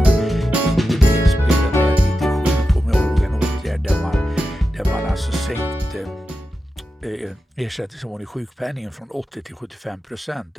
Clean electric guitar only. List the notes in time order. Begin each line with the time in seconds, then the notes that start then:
0.53 C#4 E4 G#4 C#5
1.49 C#4 E4 G#4 C#5
2.45 C#4 F#4 A4 C#5
3.41 B3 F#4 A4 D5
4.37 B3 E4 G#4 D5
5.32 C#4 E4 G#4 C#5
6.28 C#4 F#4 A4 C#5
7.24 B3 F#4 A4 D5
8.20 B3 E4 G#4 D5